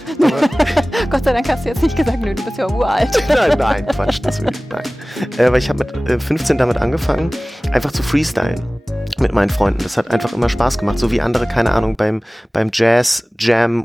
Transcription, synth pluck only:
0.21 0.36 A#3 medium
0.21 0.36 C#4 medium
0.21 0.36 F4 medium
0.21 0.36 A#4 medium
0.52 0.96 G#3 medium
0.52 0.96 C4 medium
0.52 0.96 F4 medium
0.52 0.96 G#4 loud
1.00 1.13 G#3 medium
1.00 1.13 C4 medium
1.00 1.13 F4 medium
1.00 1.13 G#4 medium
1.76 1.91 G#3 loud
1.76 1.91 C4 medium
1.76 1.91 F4 medium
1.76 1.91 G#4 loud
2.23 2.36 G#3 medium
2.23 2.36 C4 medium
2.23 2.37 F4 medium
2.23 2.37 G#4 medium
2.69 2.83 G#3 medium
2.69 2.84 C4 medium
2.69 2.84 F4 medium
2.69 2.84 G#4 medium
2.99 3.43 G#3 medium
2.99 3.43 C4 medium
2.99 3.43 D#4 medium
2.99 3.43 G#4 loud
3.47 3.60 G#3 medium
3.47 3.60 C4 medium
3.47 3.60 D#4 medium
3.47 3.60 G#4 medium
5.16 5.31 G#3 medium
5.16 5.31 C4 medium
5.16 5.31 D#4 medium
5.16 5.31 G#4 medium
5.47 5.90 G#3 loud
5.47 5.91 C#4 medium
5.47 5.91 F4 medium
5.47 5.91 G#4 loud
5.94 6.07 G#3 medium
5.94 6.08 C#4 medium
5.94 6.08 F4 medium
5.94 6.08 G#4 medium
6.71 6.86 G#3 loud
6.71 6.86 C#4 medium
6.71 6.86 F4 medium
6.71 6.86 G#4 loud
7.18 7.31 G#3 medium
7.18 7.31 C#4 medium
7.18 7.31 F4 medium
7.18 7.31 G#4 medium
7.63 7.78 G#3 medium
7.63 7.78 C#4 medium
7.63 7.79 F4 medium
7.63 7.79 G#4 medium
7.94 8.38 A#3 loud
7.94 8.38 C#4 medium
7.94 8.38 F4 medium
7.94 8.38 A#4 loud
8.42 8.55 A#3 medium
8.42 8.55 C#4 medium
8.42 8.55 F4 medium
8.42 8.55 A#4 medium
10.11 10.26 A#3 medium
10.11 10.26 C#4 medium
10.11 10.26 F4 medium
10.11 10.26 A#4 medium
10.42 10.85 G#3 loud
10.42 10.85 C4 medium
10.42 10.86 F4 medium
10.42 10.86 G#4 loud
10.89 11.02 G#3 medium
10.89 11.03 C4 medium
10.89 11.03 F4 medium
10.89 11.03 G#4 medium
11.65 11.80 G#3 medium
11.65 11.80 C4 medium
11.65 11.81 F4 medium
11.65 11.81 G#4 loud

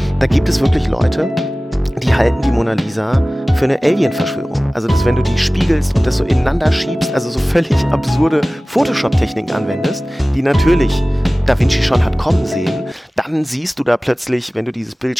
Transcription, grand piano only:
0.30 0.82 C#3 medium
0.30 0.82 F#3 medium
0.30 0.82 A3 medium
0.30 0.83 E4 medium
0.99 1.99 C#3 medium
0.99 2.00 F#3 medium
0.99 2.00 A3 medium
0.99 2.01 E4 loud
2.05 2.89 C#3 medium
2.05 2.90 G#3 medium
2.05 2.90 B3 medium
2.05 2.91 E4 loud
3.12 3.64 C#3 medium
3.12 3.64 G#3 medium
3.12 3.65 B3 medium
3.12 3.65 E4 loud
3.82 4.49 C#3 loud
3.82 4.49 G#3 medium
3.82 4.50 B3 medium
3.82 4.50 E4 loud
4.88 5.72 C#3 loud
4.88 5.72 F#3 medium
4.88 5.73 A3 medium
4.88 5.73 E4 loud
5.94 6.46 C#3 medium
5.94 6.47 F#3 medium
5.94 6.47 A3 medium
5.94 6.47 E4 medium
6.64 7.64 C#3 medium
6.64 7.64 F#3 medium
6.64 7.65 A3 medium
6.64 7.65 E4 loud
7.70 8.54 C#3 medium
7.70 8.55 G#3 medium
7.70 8.55 B3 medium
7.70 8.55 E4 loud
8.77 9.28 C#3 loud
8.77 9.29 G#3 medium
8.77 9.29 B3 medium
8.77 9.30 E4 loud
9.47 10.14 C#3 medium
9.47 10.14 G#3 medium
9.47 10.15 B3 medium
9.47 10.15 E4 loud
10.53 11.37 C#3 loud
10.53 11.37 F#3 medium
10.53 11.38 A3 medium
10.53 11.38 E4 loud
11.59 12.11 C#3 medium
11.59 12.11 F#3 medium
11.59 12.12 A3 medium
11.59 12.12 E4 medium
12.29 12.92 C#3 medium
12.29 12.92 F#3 medium
12.29 12.92 A3 medium
12.29 12.92 E4 loud

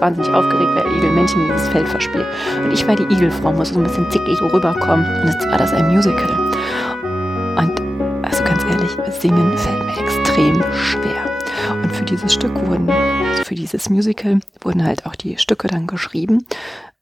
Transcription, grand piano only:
0.18 0.39 F#4 medium
0.51 0.72 B3 medium
0.84 1.04 F#4 medium
1.17 1.37 C#4 medium
1.49 1.69 C#4 medium
1.81 2.02 F#4 medium
2.14 2.34 C#4 medium
2.46 2.66 F#4 medium
2.78 2.99 B3 medium
3.12 3.32 F#4 medium
3.44 3.64 C#4 medium
3.77 3.97 B3 medium
4.11 4.31 F#4 medium
4.42 4.63 B3 medium
4.75 4.95 F#4 medium
5.07 5.28 A#3 medium
5.40 5.60 F#4 medium
5.72 5.93 C#4 medium
6.05 6.25 B3 medium
6.37 6.58 F#4 medium
6.69 6.90 B3 medium
7.03 7.23 F#4 medium
7.36 7.56 A#3 medium
7.67 7.88 F#4 medium
8.00 8.21 C#4 medium
8.32 8.53 C#4 medium
8.66 8.86 G#4 medium
8.98 9.19 C#4 medium
9.31 9.51 G#4 medium
9.64 9.84 B3 medium
9.96 10.17 G#4 medium
10.28 10.48 C#4 medium
10.60 10.81 C#4 medium
10.93 11.13 G#4 medium
11.25 11.46 C#4 medium
11.57 11.78 G#4 medium
11.90 12.11 B3 medium
12.22 12.43 G#4 medium
12.56 12.76 C#4 medium
12.88 13.09 C#4 medium
13.19 13.40 F#4 medium

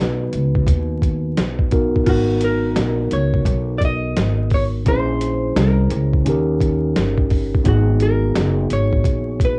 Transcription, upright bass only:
0.00 0.31 B1 medium
0.33 0.66 C#2 medium
0.67 1.33 D#2 loud
1.38 2.04 B1 medium
2.07 2.73 G#1 medium
2.77 3.10 A#1 loud
3.12 3.45 C#2 medium
3.45 4.12 B1 loud
4.17 4.83 G#1 medium
4.86 5.53 A#1 loud
5.56 5.89 C2 loud
5.91 6.24 C#2 loud
6.26 6.92 D#2 loud
6.96 7.62 G1 medium
7.66 8.32 G#1 loud
8.36 8.69 F#1 loud
8.71 9.04 G#1 medium
9.05 9.58 A#1 medium

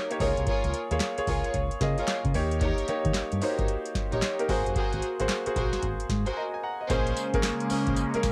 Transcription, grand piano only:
0.00 0.10 A#3 medium
0.00 0.11 D#4 medium
0.00 0.21 F#4 medium
0.00 0.11 G4 medium
0.00 0.12 C#5 loud
0.10 0.18 A#3 medium
0.10 0.19 D#4 medium
0.10 0.19 G4 medium
0.10 0.19 C#5 medium
0.20 0.75 A#3 medium
0.20 0.28 D#4 medium
0.20 0.76 G#4 medium
0.20 0.76 C#5 loud
0.27 0.79 F4 medium
0.91 1.11 A#3 medium
0.91 1.12 F4 medium
0.91 1.12 G#4 medium
0.91 1.12 C#5 loud
1.17 1.72 A#3 medium
1.17 1.72 F4 medium
1.17 1.72 G#4 medium
1.17 1.73 C#5 loud
1.81 2.33 A#3 loud
1.81 2.35 F4 medium
1.81 2.35 G#4 medium
1.81 2.35 D#5 loud
2.34 2.81 A#3 medium
2.34 2.81 D#4 medium
2.34 2.81 G4 medium
2.34 2.82 C#5 loud
2.88 3.35 A#3 medium
2.88 3.35 D#4 medium
2.88 3.35 G4 medium
2.88 3.35 C#5 medium
3.42 4.20 A#3 medium
3.42 4.20 D#4 medium
3.42 3.50 F#4 medium
3.42 4.20 C5 medium
3.49 4.23 G4 medium
4.39 4.47 A#3 medium
4.39 4.47 D#4 medium
4.39 4.47 G4 medium
4.39 4.47 A#4 medium
4.49 5.04 A#3 medium
4.49 5.04 F#4 medium
4.49 5.05 G#4 medium
4.49 5.05 C5 loud
5.20 5.40 A#3 medium
5.20 5.40 F#4 medium
5.20 5.41 G#4 medium
5.20 5.41 C5 loud
5.46 6.01 A#3 medium
5.46 6.01 F#4 medium
5.46 6.01 G#4 medium
5.46 6.01 C5 medium
6.37 6.61 D#5 medium
6.37 6.53 A#5 medium
6.54 6.63 G#5 medium
6.63 6.80 F#5 medium
6.63 6.88 A#5 medium
6.81 7.06 D#5 medium
6.90 7.24 A#3 medium
6.90 7.25 C#4 medium
6.90 7.25 G#4 medium
6.90 7.25 C5 loud
7.33 7.96 A#3 medium
7.33 7.96 C#4 medium
7.33 7.96 G#4 medium
7.33 7.97 A#4 loud
8.14 8.32 A#3 medium
8.14 8.32 C#4 medium
8.14 8.32 G#4 medium
8.14 8.32 A#4 loud

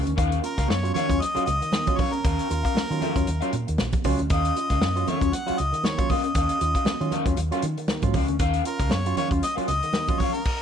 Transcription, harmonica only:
0.45 0.71 A#4 medium
0.69 0.94 C#5 medium
0.94 1.23 C#5 medium
1.21 1.45 D#5 loud
1.46 1.99 D#5 loud
1.98 2.15 C#5 medium
2.14 3.68 A#4 loud
4.32 5.10 D#5 loud
5.09 5.36 C#5 medium
5.35 5.61 F#5 loud
5.60 5.87 D#5 medium
5.85 6.13 C#5 loud
6.11 6.24 D#5 medium
6.24 7.23 D#5 loud
8.67 8.94 A#4 medium
8.93 9.17 C#5 medium
9.18 9.29 C#5 medium
9.44 9.55 D#5 loud
9.68 10.21 D#5 loud
10.20 10.35 C#5 medium
10.33 10.61 A#4 loud

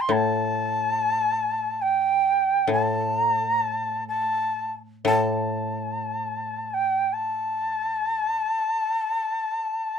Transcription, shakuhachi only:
0.00 0.14 C6 medium
0.12 1.83 A5 medium
1.82 2.71 G5 medium
2.73 3.20 A5 medium
3.20 3.32 A#5 medium
3.32 3.46 A5 medium
3.46 3.59 A#5 medium
3.59 4.04 A5 medium
4.09 4.72 A5 medium
5.07 6.70 A5 medium
6.70 7.15 G5 medium
6.70 6.75 A5 medium
7.13 9.98 A5 medium

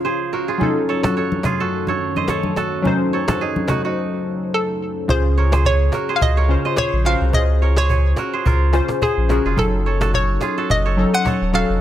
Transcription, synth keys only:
0.00 0.55 C#3 medium
0.00 0.56 C#4 medium
0.00 0.57 F4 medium
0.00 0.58 C#5 medium
0.58 2.79 F#3 medium
0.58 2.80 C#4 medium
0.58 2.81 D#4 medium
0.63 2.82 A4 medium
2.82 5.04 F#3 medium
2.82 5.05 C#4 medium
2.82 5.05 D#4 medium
2.87 5.06 C5 medium
5.08 6.11 C#3 medium
5.08 6.12 C#4 medium
5.08 6.12 F4 medium
5.08 6.12 G#4 medium
6.48 7.00 C#3 medium
6.48 7.00 C#4 medium
6.48 7.01 F4 medium
6.48 7.01 C5 medium
7.04 7.30 C#3 medium
7.04 7.31 C#4 medium
7.04 7.31 F4 medium
7.04 7.32 C5 medium
7.32 8.35 C#3 medium
7.32 8.36 C#4 medium
7.32 8.36 F4 medium
7.32 8.37 G#4 medium
8.72 9.24 C#3 medium
8.72 9.25 C#4 medium
8.72 9.25 F4 medium
8.72 9.25 C5 medium
9.28 9.55 C#3 medium
9.28 9.55 C#4 medium
9.28 9.56 F4 medium
9.28 9.56 G#4 medium
9.56 10.60 F#3 medium
9.56 10.60 C#4 medium
9.56 10.61 D#4 medium
9.56 10.61 A4 medium
10.97 11.49 F#3 medium
10.97 11.49 C#4 medium
10.97 11.49 D#4 medium
10.97 11.50 A4 medium
11.53 11.79 F#3 medium
11.53 11.79 C#4 medium
11.53 11.80 D#4 medium
11.53 11.80 A4 medium

